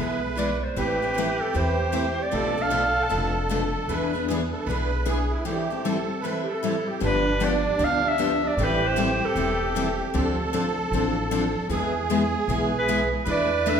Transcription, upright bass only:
0.00 0.61 B1 medium
0.76 1.39 A1 medium
1.55 2.17 E2 medium
2.33 2.95 B1 medium
3.11 3.74 F1 medium
3.88 4.51 E2 medium
4.66 5.29 B1 medium
7.01 7.64 G1 medium
7.79 8.42 D2 medium
8.57 9.20 A1 medium
9.35 9.98 E1 medium
10.15 10.77 D2 medium
10.91 11.54 A1 medium
11.69 12.32 E2 medium
12.47 13.10 B1 medium
13.26 13.80 E2 medium

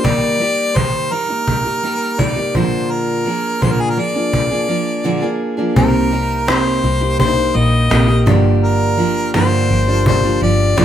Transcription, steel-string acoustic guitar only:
0.04 0.40 D#3 medium
0.04 0.38 G3 medium
0.04 0.39 A#3 medium
0.04 0.39 D#4 medium
0.04 0.40 G4 medium
0.39 0.74 G3 medium
0.39 0.75 A#3 medium
0.39 0.75 D#4 medium
0.39 0.75 G4 medium
0.75 1.12 D#3 medium
0.75 1.10 G3 medium
0.75 1.11 A#3 medium
0.75 1.11 D#4 medium
0.75 1.12 G4 medium
1.11 1.29 G3 soft
1.11 1.30 A#3 medium
1.11 1.29 D#4 medium
1.11 1.27 G4 medium
1.29 1.66 A#3 soft
1.29 1.65 D#4 soft
1.29 1.63 G4 soft
1.65 1.82 A#3 soft
1.65 1.83 D#4 soft
1.65 1.83 G4 medium
1.83 2.18 G3 medium
1.83 2.18 A#3 medium
1.83 2.18 D#4 medium
1.83 2.19 G4 medium
2.19 2.37 D#3 medium
2.19 2.37 G3 medium
2.19 2.37 A#3 medium
2.19 2.36 D#4 medium
2.19 2.35 G4 medium
2.36 2.54 A#3 soft
2.36 2.55 D#4 soft
2.36 2.54 G4 soft
2.54 3.26 A#2 medium
2.54 3.26 D3 medium
2.54 3.24 F3 medium
2.54 3.26 A#3 medium
2.54 3.26 D4 medium
2.54 3.26 G#4 medium
3.25 3.61 F3 medium
3.25 3.61 A#3 medium
3.25 3.61 D4 medium
3.25 3.61 G#4 medium
3.61 3.97 A#2 medium
3.61 3.98 D3 medium
3.61 3.95 F3 medium
3.61 3.96 A#3 medium
3.61 3.97 D4 medium
3.61 3.97 G#4 medium
3.96 4.15 F3 medium
3.96 4.15 A#3 medium
3.96 4.14 D4 medium
3.96 4.14 G#4 medium
4.15 4.51 F3 soft
4.15 4.51 A#3 soft
4.15 4.50 D4 soft
4.15 4.49 G#4 soft
4.51 4.67 F3 soft
4.51 4.68 A#3 soft
4.51 4.68 D4 soft
4.51 4.69 G#4 soft
4.68 5.03 F3 medium
4.68 5.04 A#3 medium
4.68 5.04 D4 medium
4.68 5.04 G#4 medium
5.04 5.23 A#2 medium
5.04 5.23 D3 medium
5.04 5.23 F3 medium
5.04 5.22 A#3 medium
5.04 5.21 D4 medium
5.04 5.21 G#4 medium
5.22 5.58 F3 soft
5.22 5.57 A#3 soft
5.22 5.57 D4 medium
5.22 5.56 G#4 medium
5.57 5.76 F3 soft
5.57 5.76 A#3 soft
5.57 5.76 D4 soft
5.57 5.76 G#4 medium
5.76 6.12 C3 medium
5.76 6.10 G3 medium
5.76 6.11 A#3 medium
5.76 6.11 D#4 medium
5.76 6.12 G4 medium
6.11 6.46 G3 medium
6.11 6.47 A#3 medium
6.11 6.47 D#4 medium
6.11 6.47 G4 medium
6.47 6.83 C3 medium
6.47 6.82 G3 medium
6.47 6.82 A#3 medium
6.47 6.83 D#4 medium
6.47 6.84 G4 medium
6.83 7.01 G3 medium
6.83 7.02 A#3 medium
6.83 7.01 D#4 medium
6.83 7.00 G4 medium
7.01 7.37 A#3 soft
7.01 7.36 D#4 soft
7.01 7.35 G4 soft
7.36 7.53 A#3 soft
7.36 7.55 D#4 soft
7.36 7.55 G4 soft
7.54 7.89 G3 medium
7.54 7.90 A#3 medium
7.54 7.90 D#4 medium
7.54 7.90 G4 medium
7.90 8.08 C3 medium
7.90 8.09 G3 medium
7.90 8.09 A#3 medium
7.90 8.08 D#4 medium
7.90 8.07 G4 medium
8.08 8.25 A#3 soft
8.08 8.27 D#4 soft
8.08 8.26 G4 medium
8.26 8.98 G2 medium
8.26 8.98 D3 medium
8.26 8.96 F3 medium
8.26 8.98 A#3 medium
8.26 8.97 D4 medium
8.26 8.99 G4 medium
8.97 9.33 F3 medium
8.97 9.34 A#3 medium
8.97 9.34 D4 medium
8.97 9.34 G4 medium
9.34 9.70 G2 medium
9.34 9.70 D3 medium
9.34 9.69 F3 medium
9.34 9.69 A#3 medium
9.34 9.70 D4 medium
9.34 9.71 G4 medium
9.70 9.88 F3 medium
9.70 9.88 A#3 medium
9.70 9.87 D4 medium
9.70 9.86 G4 medium
9.87 10.24 F3 soft
9.87 10.24 A#3 soft
9.87 10.23 D4 soft
9.87 10.22 G4 medium
10.23 10.39 F3 soft
10.23 10.40 A#3 soft
10.23 10.41 D4 medium
10.23 10.41 G4 medium
10.41 10.76 F3 medium
10.41 10.76 A#3 medium
10.41 10.76 D4 medium
10.41 10.77 G4 medium
10.76 10.85 G2 medium
10.76 10.85 D3 medium
10.76 10.85 F3 medium
10.76 10.85 A#3 medium
10.76 10.85 D4 medium
10.76 10.85 G4 medium

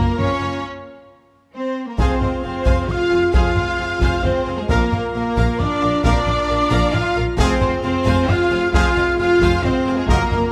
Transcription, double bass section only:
0.18 0.26 F#1 medium
0.40 0.48 F#1 medium
1.99 2.07 F1 loud
2.22 2.30 F1 medium
2.44 2.52 F1 medium
2.66 2.74 F1 medium
2.89 2.97 F1 medium
3.12 3.20 F1 medium
3.34 3.42 F1 loud
3.56 3.64 F1 medium
3.79 3.87 F1 medium
4.01 4.09 F1 loud
4.23 4.31 F1 medium
4.47 4.55 F1 medium
4.69 4.77 A#1 loud
4.91 4.99 A#1 medium
5.15 5.23 A#1 medium
5.37 5.45 A#1 loud
5.59 5.67 A#1 medium
5.82 5.90 A#1 medium
6.04 6.12 A#1 loud
6.26 6.34 A#1 medium
6.49 6.57 A#1 medium
6.71 6.79 A#1 loud
6.94 7.02 A#1 medium
7.17 7.25 A#1 medium
7.38 7.46 F1 loud
7.61 7.69 F1 medium
7.83 7.91 F1 medium
8.05 8.13 F1 loud
8.28 8.36 F1 medium
8.51 8.59 F1 medium
8.74 8.82 F1 loud
8.95 9.03 F1 medium
9.18 9.26 F1 medium
9.39 9.47 F1 loud
9.63 9.71 F1 medium
9.85 9.93 F1 medium
10.08 10.16 F#1 loud
10.30 10.38 F#1 medium

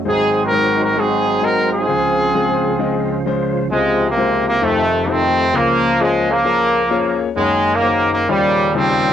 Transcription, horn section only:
0.07 0.94 C4 medium
0.07 0.42 D#4 medium
0.07 0.42 G#4 loud
0.44 0.97 D#4 medium
0.44 1.31 F#4 medium
0.44 0.78 A#4 loud
0.82 0.97 A#4 loud
0.98 1.71 C4 medium
0.98 1.85 D#4 medium
0.98 1.44 G#4 loud
1.43 1.72 A#4 loud
1.72 3.22 C4 medium
1.72 3.22 F4 medium
1.72 3.22 G#4 loud
3.72 4.60 C3 medium
3.72 4.09 F3 medium
3.72 4.06 G#3 medium
4.10 4.60 F3 medium
4.10 4.46 A#3 loud
4.47 4.62 A#3 loud
4.64 5.51 C3 medium
4.64 5.09 D#3 medium
4.64 5.09 A3 loud
5.10 5.52 D#3 medium
5.10 5.52 A3 medium
5.10 5.55 C4 loud
5.56 6.29 F3 medium
5.56 6.01 A#3 loud
6.01 6.29 G#3 loud
6.30 7.17 F3 medium
6.30 7.21 A#3 loud
7.37 7.73 C#3 medium
7.37 7.73 D#3 medium
7.37 7.72 G#3 loud
7.74 8.25 C#3 medium
7.74 8.25 D#3 medium
7.74 8.12 A#3 loud
8.13 8.28 A#3 loud
8.29 9.13 A#2 medium
8.29 9.13 C#3 medium
8.29 8.74 G3 loud
8.75 9.13 F3 medium
8.75 9.13 G3 medium
8.75 9.13 C4 loud

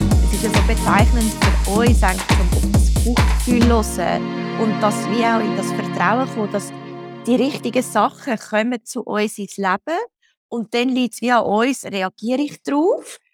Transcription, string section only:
0.11 1.85 C3 medium
0.11 1.85 F3 medium
0.11 1.85 A3 medium
0.11 1.85 D#4 medium
3.62 7.88 C#3 medium
3.62 7.88 F3 medium
3.62 7.88 A#3 medium
3.62 7.88 F4 medium

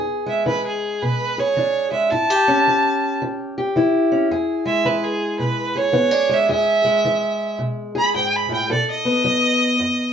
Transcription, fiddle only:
0.29 0.46 E5 medium
0.47 0.64 B4 medium
0.67 1.04 G#4 medium
1.02 1.41 B4 medium
1.40 1.92 C#5 medium
1.92 2.12 E5 medium
2.11 3.17 A5 medium
4.67 4.88 E5 medium
4.86 5.05 B4 medium
5.04 5.39 G#4 medium
5.39 5.79 B4 medium
5.77 6.35 C#5 medium
6.33 6.49 E5 medium
6.50 7.56 E5 loud
7.98 8.15 B5 loud
8.16 8.37 G5 medium
8.36 8.52 B5 medium
8.54 8.71 G5 medium
8.72 8.88 D5 medium
8.91 10.12 D#5 loud

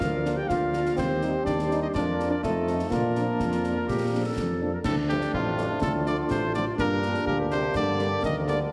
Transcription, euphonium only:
0.00 0.38 F4 medium
0.36 0.48 G4 medium
0.49 0.94 F4 loud
0.96 1.46 C4 loud
1.45 1.81 D4 loud
1.82 1.87 D#4 medium
1.95 2.28 D4 medium
2.31 2.36 D4 medium
2.43 2.88 A3 medium
2.90 4.56 A#3 medium
4.83 4.95 A2 medium
5.10 5.21 G2 medium
5.33 5.83 F2 medium
5.82 6.06 A2 medium
6.06 6.28 D3 medium
6.28 6.40 C3 medium
6.55 6.65 D3 medium
6.78 7.24 A#2 medium
7.27 7.49 A#2 medium
7.52 7.74 C3 medium
7.76 8.21 D3 medium
8.24 8.46 D#3 medium
8.47 8.73 D3 medium

